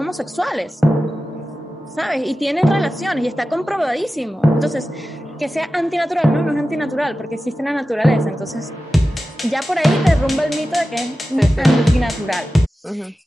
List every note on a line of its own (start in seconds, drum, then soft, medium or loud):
0.83 snare loud
2.63 snare loud
4.44 snare loud
6.24 snare loud
8.04 snare loud
8.94 kick loud
8.94 closed hi-hat medium
9.17 closed hi-hat medium
9.39 closed hi-hat medium
9.62 closed hi-hat medium
9.84 snare loud
9.84 closed hi-hat medium
10.07 kick loud
10.07 closed hi-hat medium
10.29 closed hi-hat medium
10.52 closed hi-hat medium
10.75 closed hi-hat medium
10.97 closed hi-hat medium
11.20 closed hi-hat medium
11.42 kick medium
11.42 closed hi-hat medium
11.65 snare loud
11.65 closed hi-hat medium
11.87 kick loud
11.87 closed hi-hat medium
12.10 closed hi-hat medium
12.33 closed hi-hat medium
12.55 kick loud
12.55 closed hi-hat medium